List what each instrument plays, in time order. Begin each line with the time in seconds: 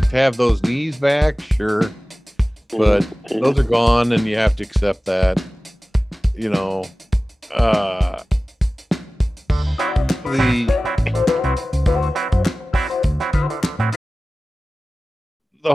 0.03 kick, closed hi-hat
0.33 closed hi-hat
0.49 kick, closed hi-hat
0.64 snare
0.92 closed hi-hat
1.09 closed hi-hat
1.22 kick, closed hi-hat
1.38 snare, closed hi-hat
1.51 kick, closed hi-hat
1.69 closed hi-hat
1.81 snare
2.10 closed hi-hat
2.27 closed hi-hat
2.39 kick, closed hi-hat
2.56 closed hi-hat
2.70 closed hi-hat
2.86 kick, closed hi-hat
3.00 snare
3.28 closed hi-hat
3.45 closed hi-hat
3.57 kick, closed hi-hat
3.74 snare, closed hi-hat
3.87 kick, closed hi-hat
4.04 closed hi-hat
4.17 snare
4.34 closed hi-hat
4.47 kick, closed hi-hat
4.63 closed hi-hat
4.76 kick, closed hi-hat
4.93 closed hi-hat
5.06 closed hi-hat
5.23 kick, closed hi-hat
5.37 snare
5.65 closed hi-hat
5.82 closed hi-hat
5.94 kick, closed hi-hat
6.11 snare
6.24 kick, closed hi-hat
6.42 closed hi-hat
6.54 snare
6.70 closed hi-hat
6.83 closed hi-hat
7.00 closed hi-hat
7.12 kick, closed hi-hat
7.29 closed hi-hat
7.43 closed hi-hat
7.59 kick, closed hi-hat
7.73 snare
8.01 kick, closed hi-hat
8.18 closed hi-hat
8.31 kick, closed hi-hat
8.48 closed hi-hat
8.61 kick, closed hi-hat
8.78 closed hi-hat
8.91 snare
9.20 kick, closed hi-hat
9.37 closed hi-hat
9.50 fingered electric bass D2, clav D3, kick, crash
9.67 clav C4 E4
9.78 clav F#3 C4 E4, clean electric guitar E4 F#4 D5, closed hi-hat
9.96 fingered electric bass C2, kick, closed hi-hat
10.08 muted clean electric guitar stroke, snare, clap
10.25 clean electric guitar E4 F#4 C5, muted fingered electric bass stroke, closed hi-hat
10.38 fingered electric bass A1, clav F#3 C4 E4, muted clean electric guitar stroke, snare, open hi-hat
10.55 muted clean electric guitar stroke, closed hi-hat
10.67 clean electric guitar E4 F#4 D5, kick, closed hi-hat
10.84 clav F#3 C4 E4, muted fingered electric bass stroke, closed hi-hat
10.98 fingered electric bass A1, muted clean electric guitar stroke, kick, closed hi-hat
11.14 clav D3, clean electric guitar E4 F#4 C5, closed hi-hat
11.27 clav D3, clean electric guitar D#4 F4 B4, muted fingered electric bass stroke, snare, clap
11.38 clean electric guitar E4 F#4 C5
11.44 fingered electric bass C2, clav F#3 C4 E4, closed hi-hat
11.57 clav C4 E4, muted clean electric guitar stroke, closed hi-hat
11.73 fingered electric bass C#2, muted clean electric guitar stroke, closed hi-hat
11.86 fingered electric bass D2, clav D3, clean electric guitar E4 F#4 C5, kick, closed hi-hat
12.03 clav C4 E4, closed hi-hat
12.15 clav F#3 C4 E4, muted clean electric guitar stroke, closed hi-hat
12.32 fingered electric bass F#2, clean electric guitar E4 F#4 C5, kick, closed hi-hat
12.44 muted clean electric guitar stroke, snare, clap
12.61 muted clean electric guitar stroke
12.73 clav F#3 C4 E4, clean electric guitar E4 F#4 D5, kick, open hi-hat
12.90 clean electric guitar E4 F#4 C5, closed hi-hat
13.03 fingered electric bass D2, kick, closed hi-hat
13.20 clav F#3 C4 E4, muted clean electric guitar stroke, snare, closed hi-hat
13.33 fingered electric bass D3, clean electric guitar E4 F#4 C5, kick, closed hi-hat
13.49 clav D3, muted clean electric guitar stroke, closed hi-hat
13.63 clav D3, muted fingered electric bass stroke, snare, clap
13.79 fingered electric bass A2, clav F#3 C4 E4, muted clean electric guitar stroke, closed hi-hat
13.92 clav C4, clean electric guitar E4, closed hi-hat